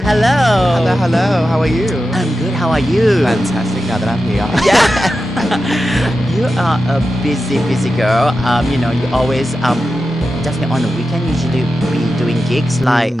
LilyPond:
<<
  \new Staff \with { instrumentName = "Distorted electric guitar" } { \clef bass \time 4/4 \key e \dorian \tempo 4 = 56 <b,, fis, b,>4. <b,, fis, b,>2~ <b,, fis, b,>8 | <b,, fis, b,>4. <b,, fis, b,>2~ <b,, fis, b,>8 | <e, b, e>4. <e, b, e>2~ <e, b, e>8 | }
  \new Staff \with { instrumentName = "Distorted electric guitar" } { \clef bass \time 4/4 \key e \dorian <b,, fis, b,>2~ <b,, fis, b,>8 <b,, fis, b,>8 <b,, fis, b,>4 | <b,, fis, b,>2~ <b,, fis, b,>8 <b,, fis, b,>8 <b,, fis, b,>4 | <e, b, e>2~ <e, b, e>8 <e, b, e>8 <e, b, e>4 | }
  \new DrumStaff \with { instrumentName = "Drums" } \drummode { \time 4/4 <hh bd>8 <hh bd>8 <hh sn>8 <hh bd>8 hh8 <hh bd>8 <hh sn>16 sn16 hh8 | <hh bd>8 <hh bd>8 <hh sn>8 <hh bd>8 hh8 <hh bd>8 <hh sn>16 sn16 hh8 | <hh bd>8 <hh bd>8 <hh sn>8 <hh bd>8 hh8 <hh bd>8 <hh sn>16 sn16 hh8 | }
>>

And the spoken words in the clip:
Hello. Hello, hello. How are you? I'm good. How are you? Fantastic. Now that I'm here. Yeah. you are a busy, busy girl. Um, you know, you always um definitely on the weekend usually be doing gigs. Like Mm.